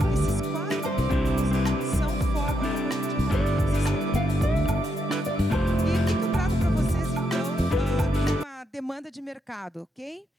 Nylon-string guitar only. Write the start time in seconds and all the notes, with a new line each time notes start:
0.04 G4
0.85 C5
3.33 D5
4.15 F5
4.43 E5
5.04 D5
5.26 D5
5.53 C5
7.72 B4
8.27 A4